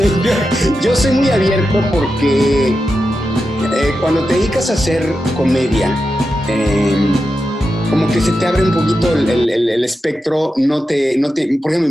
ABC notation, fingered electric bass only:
X:1
M:4/4
L:1/16
Q:1/4=127
K:Ddor
V:1 name="Fingered electric bass" clef=bass
F,,,2 D,,, F,,,2 z2 F,,, G,,,2 F,,,2 G,,,2 A,,, G,,, | D,,,8 D,,,8 | F,,,8 F,,,8 | ^C,,8 C,,8 |
A,,,8 A,,,2 A,,,2 z2 E,,,2 |]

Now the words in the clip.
yo, soy muy abierto porque eh, cuando te dedicas a hacer comedia, em, como que se te abre un poquito el, espectro, no te, no te, por ejemplo,